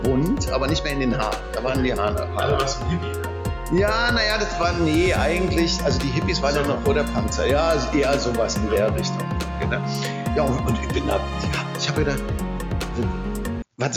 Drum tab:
CC |----------------|----------------|----------------|x---------------|
HH |x-x-x-x-x-----x-|x-x-x-x-x----xx-|x-x-x-x-x-----x-|x-x-x-x-x----xx-|
CP |------------x---|--------x-------|----------------|--------x-------|
SD |------r----oo-r-|------r-o-----r-|------r---------|------r-o-----r-|
BD |o--o--o---------|o--o---o--o-----|o--o--o----oo-oo|o--o---o--o-----|

CC |----------------|----------------|----------------|----------------|
HH |x-x-x-x-x-----x-|x-x-x-x-x----xx-|x-x-x-x-x-----x-|x-x-x-x-x----xx-|
CP |------------x---|--------x-------|------------x---|--------x-------|
SD |------r----oo-r-|------r-o-----r-|------r-----o-r-|------r-o-----r-|
BD |o--o--o---------|o--o---o--o-----|o--o--o----o----|o--o---o--o-----|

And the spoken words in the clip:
bunt, aber nicht mehr in den Haaren. Da waren okay. die Haare. Also warst du ein Hippie dann? Ja, naja, das war, nee, eigentlich, also die Hippies waren ja noch vor der Punkzeit. Ja, eher sowas in ja. der Richtung. Okay, ja. Ne? ja, und, ich bin da, ja, ich habe gedacht, was